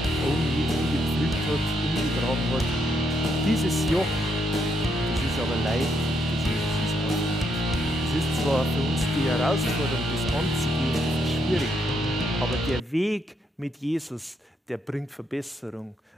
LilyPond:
<<
  \new Staff \with { instrumentName = "Distorted electric guitar" } { \clef bass \time 4/4 \key aes \lydian \tempo 4 = 94 <ees, bes, ees>2 <aes, ees aes>4 <bes, f bes>4 | <ees, bes, ees>2 <aes, ees aes>4. <bes, f bes>8 | <ees, bes, ees>2 <aes, ees aes>4. <bes, f bes>8 | <ees, bes, ees>2 <aes, ees aes>4 <bes, f bes>4 |
<ees, bes, ees>2 <aes, ees aes>4 <bes, f bes>4 | }
  \new Staff \with { instrumentName = "Overdriven electric guitar" } { \clef bass \time 4/4 \key aes \lydian <ees, bes, ees>2 <aes, ees aes>4 <bes, f bes>4 | <ees, bes, ees>2 <aes, ees aes>4. <bes, f bes>8 | <ees, bes, ees>2 <aes, ees aes>4. <bes, f bes>8 | <ees, bes, ees>2 <aes, ees aes>4 <bes, f bes>4 |
<ees, bes, ees>2 <aes, ees aes>4 <bes, f bes>4 | }
  \new Staff \with { instrumentName = "Overdriven electric guitar" } { \clef bass \time 4/4 \key aes \lydian <ees, bes, ees>2 <aes, ees aes>4 <bes, f bes>4 | <ees, bes, ees>2 <aes, ees aes>4. <bes, f bes>8 | <ees, bes, ees>2 <aes, ees aes>4. <bes, f bes>8 | <ees, bes, ees>2 <aes, ees aes>4 <bes, f bes>4 |
<ees, bes, ees>2 <aes, ees aes>4 <bes, f bes>4 | }
  \new Staff \with { instrumentName = "Picked electric bass" } { \clef bass \time 4/4 \key aes \lydian ees,,2 aes,,4 bes,,4 | ees,,2 aes,,4. bes,,8 | ees,,2 aes,,4. bes,,8 | ees,,2 aes,,4 bes,,4 |
ees,,2 aes,,4 bes,,4 | }
  \new DrumStaff \with { instrumentName = "Drums" } \drummode { \time 4/4 <hho bd>4 <hho sn>4 <hho bd>4 <hho sn>4 | <cymc bd>8. sn16 <hho sn>4 <hho bd>4 <hho sn>8 bd8 | <hho bd>8. sn16 <hho sn>4 <hho bd>4 <hho sn>8 bd8 | <hho bd>8. sn16 <hho sn>4 <hho bd>4 <hho sn>4 |
<hho bd>4 <hho sn>4 sn8 tommh16 tommh16 toml8 tomfh16 tomfh16 | }
>>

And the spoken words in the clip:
umge umgepflügt hat, umgegraben hat. Und dieses Joch, das ist aber leicht, das Jesus uns auflegt. Es ist zwar für uns die Herausforderung, das anzugehen, oft schwierig, aber der Weg mit Jesus, der bringt Verbesserung.